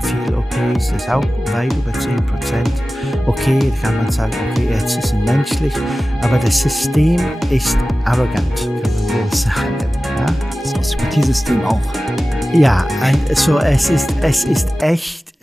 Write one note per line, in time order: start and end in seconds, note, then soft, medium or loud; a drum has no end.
0.00 0.12 B1 medium
0.00 1.18 B3 medium
0.00 0.43 B3 medium
0.00 1.18 D#4 medium
0.00 0.43 D#4 medium
0.00 1.19 F#4 medium
0.00 1.22 G#4 medium
0.00 1.22 G#5 medium
0.00 open hi-hat loud
0.04 0.43 A#4 loud
0.04 1.19 A#4 loud
0.17 0.24 B2 medium
0.28 0.36 B2 medium
0.28 kick loud
0.51 0.70 B3 loud
0.51 0.70 D#4 loud
0.51 0.70 C#5 loud
0.51 0.73 G#5 medium
0.51 open hi-hat loud
0.65 muted fingered electric bass stroke soft
0.75 0.84 B1 medium
0.75 0.97 F#5 medium
0.75 kick loud
0.88 0.95 B1 medium
0.88 0.99 B3 medium
0.88 0.99 D#4 medium
0.88 0.99 A#4 medium
0.99 1.21 D#5 medium
0.99 open hi-hat loud
1.12 1.19 B1 medium
1.12 muted clean electric guitar stroke soft
1.22 1.90 B3 medium
1.22 1.90 F#4 medium
1.22 8.83 G#4 medium
1.22 1.90 G#4 medium
1.22 1.89 A#4 medium
1.22 8.83 G#5 medium
1.22 kick loud
1.46 1.55 G#2 medium
1.46 1.60 B3 loud
1.46 1.60 F#4 medium
1.46 1.60 A#4 loud
1.46 open hi-hat loud
1.70 kick loud
1.70 snare loud
1.93 2.03 C#2 medium
1.93 3.09 B3 medium
1.93 3.09 C#4 medium
1.93 2.33 C#4 medium
1.93 3.09 F4 medium
1.93 2.34 F4 medium
1.93 3.09 G#4 loud
1.93 2.34 B4 loud
1.93 open hi-hat loud
2.08 2.14 C#3 medium
2.18 muted fingered electric bass stroke soft
2.18 kick loud
2.31 2.59 C#2 loud
2.41 2.60 C#4 loud
2.41 2.60 F4 loud
2.41 2.61 B4 loud
2.41 open hi-hat loud
2.66 2.74 C#3 medium
2.66 kick loud
2.66 snare loud
2.78 2.89 C#4 medium
2.78 2.89 F4 medium
2.78 2.90 A#4 medium
2.89 muted fingered electric bass stroke soft
2.89 open hi-hat loud
3.02 3.09 C#3 medium
3.02 muted clean electric guitar stroke soft
3.12 3.22 F#2 loud
3.12 3.81 E3 medium
3.12 3.80 A#3 medium
3.12 3.81 G#4 medium
3.12 3.80 D#5 medium
3.12 kick loud
3.36 3.46 F#1 medium
3.36 3.50 D#4 loud
3.36 3.50 E4 medium
3.36 3.51 G#4 loud
3.36 3.51 A#4 loud
3.36 open hi-hat medium
3.61 kick loud
3.61 snare loud
3.83 3.93 B1 medium
3.83 4.99 B3 medium
3.83 4.24 B3 medium
3.83 4.99 D#4 medium
3.83 4.24 D#4 medium
3.83 5.00 F#4 medium
3.83 5.00 A#4 loud
3.83 4.24 A#4 loud
3.83 open hi-hat loud
3.98 4.05 B2 medium
4.08 kick loud
4.32 4.51 B3 loud
4.32 4.51 D#4 loud
4.32 4.51 A#4 loud
4.32 4.55 F#5 medium
4.32 snare medium
4.32 open hi-hat loud
4.45 4.74 B2 medium
4.56 5.01 D#5 medium
4.56 kick loud
4.56 snare loud
4.69 4.80 B3 medium
4.69 4.80 D#4 medium
4.69 4.80 F#4 medium
4.80 4.96 B2 loud
4.80 open hi-hat medium
4.93 muted clean electric guitar stroke soft
5.03 5.12 G#1 loud
5.03 5.71 B3 medium
5.03 5.71 F#4 medium
5.03 5.71 G#4 medium
5.03 5.71 A#4 medium
5.03 kick loud
5.27 5.36 G#2 medium
5.27 5.41 B3 loud
5.27 5.41 F#4 loud
5.27 5.41 A#4 loud
5.27 open hi-hat loud
5.51 kick loud
5.51 snare loud
5.74 5.84 C#2 medium
5.74 6.90 B3 medium
5.74 6.14 C#4 medium
5.74 6.90 C#4 medium
5.74 6.15 F4 medium
5.74 6.90 F4 medium
5.74 6.90 G#4 loud
5.74 6.15 B4 loud
5.74 open hi-hat medium
5.88 5.95 C#3 medium
5.99 muted fingered electric bass stroke soft
5.99 kick loud
6.12 6.41 C#2 loud
6.22 6.41 C#4 loud
6.22 6.41 F4 loud
6.22 6.42 C#5 loud
6.22 open hi-hat loud
6.46 6.55 C#3 medium
6.46 kick loud
6.46 snare loud
6.60 6.70 C#4 medium
6.60 6.71 F4 medium
6.60 6.71 B4 medium
6.70 muted fingered electric bass stroke soft
6.70 open hi-hat loud
6.83 6.90 C#3 medium
6.83 muted clean electric guitar stroke soft
6.93 7.03 F#2 medium
6.93 7.62 E3 medium
6.93 7.61 A#3 medium
6.93 7.62 G#4 medium
6.93 7.61 D#5 medium
6.93 kick loud
7.18 7.27 F#1 medium
7.18 7.31 D#4 loud
7.18 7.32 E4 loud
7.18 7.32 G#4 loud
7.18 7.32 A#4 loud
7.18 open hi-hat loud
7.42 kick loud
7.42 snare loud
7.65 7.74 B1 medium
7.65 8.80 B3 medium
7.65 8.05 B3 medium
7.65 8.80 D#4 medium
7.65 8.05 D#4 medium
7.65 8.81 F#4 medium
7.65 8.81 A#4 loud
7.65 8.05 A#4 loud
7.65 open hi-hat medium
7.79 7.86 B2 medium
7.90 kick loud
8.13 8.32 B3 loud
8.13 8.32 D#4 loud
8.13 8.32 A#4 loud
8.13 kick medium
8.13 snare medium
8.13 open hi-hat loud
8.26 8.55 B2 medium
8.37 kick loud
8.37 snare loud
8.50 8.61 B3 medium
8.50 8.61 D#4 medium
8.50 8.62 A#4 medium
8.60 8.77 B2 medium
8.60 open hi-hat loud
8.74 muted clean electric guitar stroke soft
8.84 8.93 G#1 loud
8.84 9.52 B3 medium
8.84 9.52 F#4 medium
8.84 14.81 G#4 medium
8.84 9.52 G#4 medium
8.84 9.51 A#4 medium
8.84 14.81 G#5 medium
8.84 kick loud
8.84 closed hi-hat medium
8.84 crash medium
8.84 tambourine medium
8.84 high conga medium
8.98 closed hi-hat medium
8.98 tambourine soft
9.08 9.17 G#2 medium
9.08 9.22 B3 loud
9.08 9.22 F#4 loud
9.08 9.22 A#4 loud
9.08 open hi-hat loud
9.08 tambourine medium
9.08 low conga medium
9.22 tambourine soft
9.22 high conga medium
9.32 kick loud
9.32 snare loud
9.32 closed hi-hat medium
9.46 closed hi-hat medium
9.46 tambourine soft
9.55 9.65 C#2 medium
9.55 10.71 B3 medium
9.55 9.95 C#4 medium
9.55 10.71 C#4 medium
9.55 10.71 F4 medium
9.55 9.96 F4 medium
9.55 10.71 G#4 loud
9.55 9.96 B4 loud
9.55 cross-stick medium
9.55 open hi-hat loud
9.55 tambourine loud
9.55 low conga medium
9.69 9.76 C#3 medium
9.69 tambourine soft
9.69 high conga loud
9.80 muted fingered electric bass stroke soft
9.80 kick loud
9.80 closed hi-hat medium
9.80 tambourine soft
9.93 10.21 C#2 loud
9.93 closed hi-hat soft
9.93 tambourine soft
9.93 low conga medium
10.03 10.22 C#4 loud
10.03 10.23 F4 loud
10.03 10.23 C#5 loud
10.03 open hi-hat loud
10.03 tambourine medium
10.03 high conga medium
10.17 closed hi-hat soft
10.17 tambourine soft
10.27 10.36 C#3 medium
10.27 kick loud
10.27 snare loud
10.27 closed hi-hat medium
10.40 10.51 C#4 medium
10.40 10.51 F4 medium
10.40 10.52 B4 medium
10.40 cross-stick medium
10.40 closed hi-hat soft
10.40 tambourine soft
10.40 high conga medium
10.51 muted fingered electric bass stroke soft
10.51 open hi-hat loud
10.51 tambourine medium
10.64 10.71 C#3 medium
10.64 muted clean electric guitar stroke soft
10.64 closed hi-hat soft
10.64 tambourine soft
10.74 10.84 F#2 loud
10.74 11.43 E3 medium
10.74 11.42 A#3 medium
10.74 11.43 G#4 medium
10.74 11.42 D#5 medium
10.74 kick loud
10.74 closed hi-hat medium
10.74 tambourine soft
10.74 high conga medium
10.89 closed hi-hat medium
10.89 tambourine soft
10.98 11.07 F#1 medium
10.98 11.12 D#4 loud
10.98 11.12 E4 medium
10.98 11.12 G#4 loud
10.98 11.13 A#4 loud
10.98 open hi-hat loud
10.98 tambourine medium
10.98 low conga medium
11.13 tambourine soft
11.13 high conga medium
11.23 kick loud
11.23 snare loud
11.23 closed hi-hat medium
11.23 tambourine soft
11.36 closed hi-hat soft
11.36 tambourine soft
11.46 11.55 B1 medium
11.46 12.61 B3 medium
11.46 11.86 B3 medium
11.46 12.61 D#4 medium
11.46 11.86 D#4 medium
11.46 12.62 F#4 medium
11.46 12.62 A#4 loud
11.46 11.86 A#4 loud
11.46 open hi-hat loud
11.46 tambourine medium
11.46 low conga medium
11.60 11.66 B2 medium
11.60 tambourine soft
11.60 high conga medium
11.70 11.79 B2 medium
11.70 kick loud
11.70 closed hi-hat medium
11.70 tambourine soft
11.83 closed hi-hat soft
11.83 tambourine soft
11.83 low conga medium
11.94 12.13 B3 loud
11.94 12.13 D#4 loud
11.94 12.13 A#4 loud
11.94 12.16 D#5 medium
11.94 snare medium
11.94 open hi-hat loud
11.94 tambourine medium
11.94 high conga medium
12.07 12.36 B2 medium
12.07 closed hi-hat soft
12.07 tambourine soft
12.18 12.63 F#5 medium
12.18 kick loud
12.18 snare loud
12.18 closed hi-hat medium
12.18 tambourine medium
12.31 12.42 B3 medium
12.31 12.42 D#4 medium
12.31 12.42 A#4 medium
12.31 cross-stick medium
12.31 closed hi-hat medium
12.31 tambourine soft
12.31 high conga medium
12.41 12.58 B2 loud
12.41 open hi-hat loud
12.41 tambourine medium
12.55 muted clean electric guitar stroke soft
12.55 closed hi-hat soft
12.55 tambourine soft
12.65 12.74 G#1 loud
12.65 13.33 B3 medium
12.65 13.33 F#4 medium
12.65 13.33 G#4 medium
12.65 13.32 A#4 medium
12.65 kick loud
12.65 closed hi-hat medium
12.65 tambourine soft
12.65 high conga medium
12.79 closed hi-hat medium
12.79 tambourine soft
12.89 12.98 G#2 medium
12.89 13.03 B3 loud
12.89 13.03 F#4 loud
12.89 13.03 A#4 loud
12.89 open hi-hat loud
12.89 tambourine medium
12.89 low conga medium
13.03 tambourine soft
13.03 high conga medium
13.13 kick loud
13.13 snare loud
13.13 closed hi-hat medium
13.27 closed hi-hat soft
13.27 tambourine soft
13.36 13.46 C#2 medium
13.36 14.51 B3 medium
13.36 13.76 C#4 medium
13.36 14.52 C#4 medium
13.36 14.52 F4 medium
13.36 13.76 F4 medium
13.36 14.52 G#4 loud
13.36 13.77 B4 loud
13.36 cross-stick medium
13.36 open hi-hat loud
13.36 tambourine medium
13.36 low conga medium
13.50 13.57 C#3 medium
13.50 tambourine soft
13.50 high conga medium
13.61 muted fingered electric bass stroke soft
13.61 kick loud
13.61 closed hi-hat medium
13.61 tambourine soft
13.74 14.02 C#2 loud
13.74 closed hi-hat soft
13.74 tambourine soft
13.74 low conga medium
13.84 14.03 C#4 loud
13.84 14.03 F4 loud
13.84 14.04 C#5 loud
13.84 open hi-hat loud
13.84 tambourine medium
13.84 high conga medium
13.98 closed hi-hat soft
13.98 tambourine soft
14.09 14.17 C#3 medium
14.09 kick loud
14.09 snare loud
14.09 closed hi-hat medium
14.21 14.32 C#4 medium
14.21 14.32 F4 medium
14.21 14.33 A#4 medium
14.21 cross-stick medium
14.21 closed hi-hat soft
14.21 tambourine soft
14.21 high conga medium
14.32 muted fingered electric bass stroke soft
14.32 open hi-hat loud
14.32 tambourine medium
14.45 14.52 C#3 medium
14.45 muted clean electric guitar stroke soft
14.45 closed hi-hat soft
14.45 tambourine soft
14.55 14.65 F#2 loud
14.55 14.81 E3 medium
14.55 14.81 A#3 medium
14.55 14.81 G#4 medium
14.55 14.81 D#5 medium
14.55 kick loud
14.55 closed hi-hat medium
14.55 tambourine soft
14.55 high conga medium
14.70 closed hi-hat soft
14.70 tambourine soft